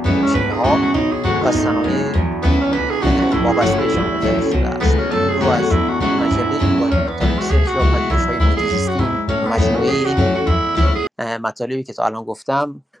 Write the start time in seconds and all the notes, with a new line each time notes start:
Already playing: E2
0.04 E2 F#2 C#3 E3 G#3 B3 E4
0.22 C#4, muted upright bass stroke
0.34 E2 G#2 B2 D3 B4
0.52 G#4, muted upright bass stroke
0.64 E2 A2 C#3 E3 G#3 B3 E4 F#4
0.82 B3 E4 F#4, muted upright bass stroke
0.94 B2 F#3 D#4
1.12 G#4, muted upright bass stroke
1.24 G#2 B2 D#3 G#3 A3 B3 F#4
1.41 B3 D#4 F#4, muted upright bass stroke
1.54 G#2 A2 B2 A3
1.72 muted upright bass stroke
1.84 F#2 B2 G#3
2.02 muted upright bass stroke
2.14 E2 B2
2.32 muted upright bass stroke
2.42 D#2 E2 C#3 E3 G#3 B3 E4
2.60 B3 C#4 E4
2.73 C#2 E2 B2 D3 B4
2.90 G#4, muted upright bass stroke
3.02 B1 E2 C#3 E3 G#3 B3 E4 F#4
3.19 B3 E4 F#4, muted upright bass stroke
3.32 A1 A2 E3 E4
3.49 G#4, muted upright bass stroke
3.61 G1 A2 E3 F#3 A3 C#4 E4 F#4
3.79 C#4 E4, muted upright bass stroke
3.92 G#1 E2 A2 G3
4.11 muted upright bass stroke
4.22 A1 A2 E3 F#3 A3 C#4 E4
4.38 C#4 E4, muted upright bass stroke
4.51 B1 B2 F#3
4.70 muted upright bass stroke
4.80 C#2 B2 D#3 G#3 A3 B3 F#4
4.98 B3 C#4 F#4, muted upright bass stroke
5.11 D#2 F#2 B2 A3 A4
5.29 G#4, muted upright bass stroke
5.40 F#2 B2 D#3 G#3 A3 B3 F#4
5.58 B3 F#4, muted upright bass stroke
5.70 E2 B2 E4
5.88 F#4, muted upright bass stroke
6.00 E2 B2 C#3 E3 G#3 B3 E4 F#4
6.19 B3 E4, muted upright bass stroke
6.31 E2 G#2 B2 D3
6.49 muted upright bass stroke
6.59 E2 F#2 C#3 E3 G#3 B3 E4
6.78 B3 E4, muted upright bass stroke
6.91 E2 C#4
7.08 B3, muted upright bass stroke
7.20 B1 E3 G#3 B3 E4
7.37 F#4, muted upright bass stroke
7.50 D2 B2 G#4
7.67 F#4, muted upright bass stroke
7.79 C#2 E3 G#3 B3 E4
8.10 B1 E2 E4
8.39 D2 E3 G#3 B3 E4
8.56 B3 E4 G#4, muted upright bass stroke
8.69 E2 F#2
8.86 F#4, muted upright bass stroke
8.98 G#2 E4
9.15 muted upright bass stroke
9.28 A2 C#4
9.44 B3, muted upright bass stroke
9.56 E2 E3 A3 B3 C#4 E4
9.74 C#4 E4 F#4, muted upright bass stroke
9.87 E2 G#2 G#4
10.05 F#4, muted upright bass stroke
10.17 F#2 E3 A3 C#4 E4
10.34 C#4 E4 F#4, muted upright bass stroke
10.47 E2 E4
10.65 muted upright bass stroke
10.75 D2 E3 G#3 B3 E4
10.81 C#4
10.87 E4
10.93 B3 E4 G#4, muted upright bass stroke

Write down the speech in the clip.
پتروشیمی ها و صنایع وابسته‌شان گزارش شده است. این رو از مجله Environmental Research یا پژوهش های محیط زیستی مجموعه این مطالبی که تا الان گفتم